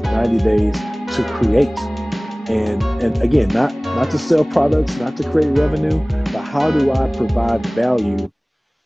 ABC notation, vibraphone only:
X:1
M:4/4
L:1/8
Q:"Swing 16ths" 1/4=87
K:Ebm
V:1 name="Vibraphone"
A, A, C2 A, A,2 F | B, B, D2 B, B,2 G | A, A, C2 A, A,2 F |]